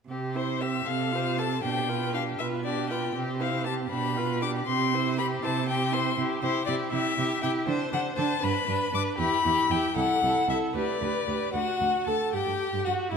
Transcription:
0.09 cello C3, viola C4, violin G4
0.35 viola E4, violin C5
0.61 viola C4, violin G4 E5
0.86 cello C3, viola C4, violin A4 F5
1.12 viola F4, violin C5
1.38 viola C4, violin A4 A5
1.63 cello B2, viola D4, violin G4 G5
1.89 viola F4, violin B4
2.14 viola D4, violin G4 F5
2.39 cello B2, viola F4, violin B4 E5
2.65 viola D4, violin G4 D5
2.89 viola F4, violin B4 G5
3.15 cello C3, viola C4, violin G4
3.40 viola E4, violin C5 F5
3.65 viola C4, violin G4 A5
3.90 cello B2, viola D4, violin G4 B5
4.17 viola F4, violin B4
4.42 viola D4, violin G4 D6
4.67 cello C3, viola C4, violin G4 C6
4.94 viola E4, violin C5
5.18 viola C4, violin G4 B5
5.42 cello C3, viola E4, violin C5 A5
5.67 viola C4, violin G4 G5
5.92 viola E4, violin C5 C6
6.18 cello C3, viola E4, violin G4
6.42 cello C3, viola E4, violin G4 C5
6.66 cello C3, viola E4, violin G4 D5
6.92 cello C3, viola E4, violin G4 E5
7.16 cello C3, viola E4, violin G4
7.42 cello C3, viola E4, violin G4 G5
7.67 cello D3, viola D4, violin C5
7.92 cello D3, viola D4, violin C5 F#5
8.16 cello D3, viola D4, violin C5 A5
8.42 cello G2, viola D4, violin B4 B5
8.67 cello G2, viola D4, violin B4
8.93 cello G2, viola D4, violin B4 D6
9.18 cello E2, viola E4, violin G4 B5
9.44 cello E2, viola E4, violin G4
9.70 cello E2, viola E4, violin G4 G5
9.96 cello C2, viola E4, violin A4 F#5
10.23 cello C2, viola E4, violin A4
10.49 cello C2, viola E4, violin A4 E5
10.75 cello D2, viola G4, violin B4 D5
11.01 cello D2, viola G4, violin B4
11.28 cello D2, viola G4, violin B4
11.53 cello D2, violin F#4 F#5, viola F#4
11.80 cello D2
12.07 cello D2, violin A4 A5, viola A4
12.33 cello G2, viola G4, violin G4 G5
12.46 cello G2
12.73 cello G2
12.85 cello G2, violin F#4 F#5, viola F#4
13.11 cello G2, violin E4 E5, viola E4

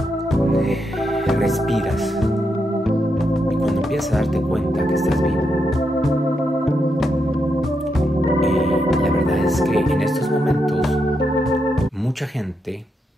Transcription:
Already playing: fingered electric bass A1, tonewheel organ E4
0.31 fingered electric bass A1, tonewheel organ C#3 E3 G3 B3 C#4, cajon bass
0.63 cajon slap
0.93 tonewheel organ E4 F#4 G4, cajon slap
1.26 fingered electric bass A1, tonewheel organ C#3 G3 B3 E4 G4, cajon slap
1.59 tonewheel organ E4 G4, cajon slap
1.90 tonewheel organ G3 E4, cajon bass
2.22 fingered electric bass A2, tonewheel organ G3 E4, cajon bass
2.54 tonewheel organ G3 E4, cajon slap
2.86 fingered electric bass A2, tonewheel organ E3 C4, cajon slap
3.17 fingered electric bass A1, tonewheel organ E3 C4, cajon slap
3.21 cajon slap
3.36 cajon slap
3.50 tonewheel organ E3 C4, cajon slap
3.68 cajon slap
3.81 tonewheel organ D4, cajon slap
3.99 cajon slap
4.12 fingered electric bass D2, tonewheel organ E3 F#3 C4, cajon bass
4.45 cajon slap
4.74 tonewheel organ G#4, cajon slap
4.79 tonewheel organ C4 A4
5.08 fingered electric bass D2, tonewheel organ C4 A4, cajon slap
5.40 tonewheel organ E3 F#3 C4 A4, cajon slap
5.72 tonewheel organ C4 E4, cajon bass
6.04 fingered electric bass D3, tonewheel organ C4 E4, cajon bass
6.36 tonewheel organ C4 E4, cajon slap
6.67 fingered electric bass D3, tonewheel organ E3, cajon slap
6.71 tonewheel organ C4
7.00 fingered electric bass D2, tonewheel organ E3 C4, cajon slap
7.32 tonewheel organ E3 C4, cajon slap
7.63 tonewheel organ D4, cajon bass
7.94 fingered electric bass D2, tonewheel organ E3 F#3 C4, cajon bass
8.24 tonewheel organ D4 A#4, cajon slap
8.28 tonewheel organ B4
8.59 tonewheel organ D4 B4, cajon slap
8.90 fingered electric bass D2, tonewheel organ D4, cajon slap
8.94 tonewheel organ B4
9.22 tonewheel organ C4 A4, cajon slap
9.54 tonewheel organ E3 F#3 C4, cajon bass
9.58 tonewheel organ A4
9.86 fingered electric bass D3, tonewheel organ C4 A4, cajon bass, cajon slap
10.18 tonewheel organ A3 F#4, cajon slap
10.50 fingered electric bass D3, cajon slap
10.54 tonewheel organ A3 F#4
10.82 fingered electric bass D2, cajon slap
10.87 tonewheel organ A3 F#4
11.14 cajon slap
11.20 tonewheel organ C4 A4
11.46 cajon bass, cajon slap
11.78 fingered electric bass A1, tonewheel organ C#3 G3 B3, cajon bass

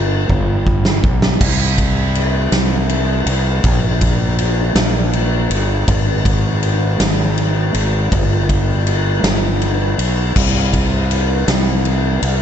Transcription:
Already playing: fingered electric bass G1
0.29 fingered electric bass G1, kick
0.67 kick
0.85 snare
1.03 fingered electric bass B1, kick
1.22 snare
1.41 fingered electric bass C2, kick, crash
1.78 kick, ride
2.15 ride
2.52 fingered electric bass C2, snare, ride
2.89 ride
3.26 fingered electric bass C2, ride
3.64 fingered electric bass A#1, kick, ride
4.01 kick, ride
4.38 ride
4.75 fingered electric bass A#1, snare, ride
5.13 ride
5.50 fingered electric bass G1, ride
5.88 fingered electric bass G#1, kick, ride
6.25 kick, ride
6.63 ride
7.00 fingered electric bass G#1, snare, ride
7.38 ride
7.74 fingered electric bass G#1, ride
8.12 fingered electric bass G1, kick, ride
8.49 kick, ride
8.87 ride
9.23 fingered electric bass G1, snare, ride
9.62 ride
9.98 fingered electric bass B1, ride
10.36 fingered electric bass C2, kick, crash
10.73 kick, ride
11.11 ride
11.48 fingered electric bass C2, snare, ride
11.85 ride
12.22 fingered electric bass C2, ride

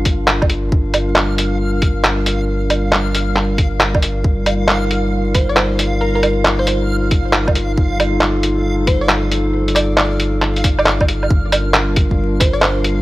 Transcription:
Already playing: sub bass G1, analog synth pad G3 D4 F4 A#4, synth texture F5
0.05 kick, closed hi-hat
0.28 clap
0.42 kick, low woodblock
0.50 closed hi-hat
0.72 kick
0.94 closed hi-hat, low woodblock
1.16 clap
1.38 closed hi-hat
1.82 kick, closed hi-hat
2.04 clap
2.26 closed hi-hat
2.70 closed hi-hat, low woodblock
2.92 clap
3.15 closed hi-hat
3.36 clap
3.58 kick, closed hi-hat
3.80 clap
3.95 kick, low woodblock
4.02 closed hi-hat
4.24 sub bass G1, analog synth pad D#4 F4, kick
4.46 closed hi-hat, low woodblock
4.68 clap
4.91 closed hi-hat
5.35 synth pluck C5, kick, closed hi-hat
5.49 synth pluck D5
5.56 synth pluck C5, clap
5.79 closed hi-hat
6.01 synth pluck A#4
6.15 synth pluck A#4
6.23 closed hi-hat, low woodblock
6.45 clap
6.59 synth pluck C5
6.67 synth pluck C5, closed hi-hat
7.11 kick, closed hi-hat
7.33 clap
7.48 kick, low woodblock
7.55 closed hi-hat
7.78 analog synth pad A4, kick
8.00 closed hi-hat, low woodblock
8.21 clap
8.43 closed hi-hat
8.87 synth pluck C5, kick, closed hi-hat
9.01 synth pluck D5
9.09 clap
9.32 closed hi-hat
9.68 closed hi-hat
9.75 synth pluck D5, closed hi-hat, low woodblock
9.97 synth pluck D5, clap
10.20 closed hi-hat
10.42 clap
10.56 closed hi-hat
10.64 kick, closed hi-hat
10.79 synth pluck D5, low woodblock
10.86 clap
11.01 kick, low woodblock
11.08 closed hi-hat
11.23 low woodblock
11.30 sub bass G1, analog synth pad G3 D4 F4 A#4, synth texture F5, kick
11.52 closed hi-hat, low woodblock
11.74 clap
11.96 kick, closed hi-hat
12.11 kick
12.40 synth pluck C5, kick, closed hi-hat
12.53 synth pluck D5
12.62 synth pluck C5, clap
12.84 closed hi-hat

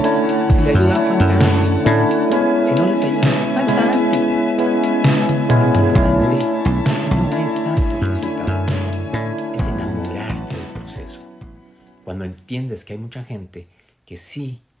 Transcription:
Already playing: string section D3 C#5 A5, tine electric piano A3 C#4 D4 E4
0.03 tine electric piano A3 C#4 D4 E4, string section F#5, closed hi-hat
0.29 closed hi-hat
0.50 muted slap bass stroke, kick, snare, closed hi-hat
0.75 slap bass F#2
0.94 tine electric piano A3 C#4 D4 E4, closed hi-hat
1.20 slap bass F#2, closed hi-hat
1.41 snare, closed hi-hat
1.65 closed hi-hat
1.85 slap bass A2, tine electric piano A3 C#4 D4 E4, closed hi-hat
2.11 closed hi-hat
2.30 tine electric piano G#3 B3 C#4 E4, string section C#4 B4 E5 G#5, closed hi-hat
2.77 closed hi-hat
3.02 closed hi-hat
3.23 snare, closed hi-hat
3.67 tine electric piano G#3 B3 C#4 E4, snare, closed hi-hat
3.93 closed hi-hat
4.13 closed hi-hat
4.58 tine electric piano G#3 B3 C#4 E4, closed hi-hat
4.83 closed hi-hat
5.04 snare, closed hi-hat, high tom
5.29 closed hi-hat, high tom
5.49 tine electric piano G#3 B3 C#4 E4, closed hi-hat, mid tom
5.75 closed hi-hat, mid tom
5.93 slap bass B1, string section D3 C#5 E5 A5, tine electric piano A3 C#4 D4 E4, kick, closed hi-hat
6.20 slap bass B2
6.41 closed hi-hat
6.65 slap bass B1, closed hi-hat
6.86 snare, closed hi-hat
7.11 slap bass B1
7.31 tine electric piano A3 C#4 D4 E4, closed hi-hat
7.57 closed hi-hat
7.77 string section G#5, muted slap bass stroke, kick, snare, closed hi-hat
8.02 slap bass F#2
8.22 tine electric piano A3 C#4 D4 E4, closed hi-hat
8.47 slap bass F#2, closed hi-hat
8.68 snare, closed hi-hat
8.93 closed hi-hat
9.13 slap bass A2, tine electric piano A3 C#4 D4 E4, closed hi-hat
9.38 closed hi-hat
9.58 slap bass A1, tine electric piano F#3 B3 C#4 E4, string section C#4 B4 F#5 A5, kick, closed hi-hat
9.84 slap bass A2
10.05 closed hi-hat
10.29 slap bass A1, closed hi-hat
10.50 snare, closed hi-hat
10.75 slap bass A1
10.95 tine electric piano F#3 B3 C#4 E4, kick, closed hi-hat
11.20 closed hi-hat
11.40 slap bass A1, string section B5, kick, closed hi-hat
11.86 tine electric piano F#3 B3 C#4 E4, closed hi-hat
12.11 closed hi-hat
12.32 snare, closed hi-hat
12.57 closed hi-hat
12.77 tine electric piano F#3 B3 C#4 E4, closed hi-hat
13.02 slap bass A1, closed hi-hat

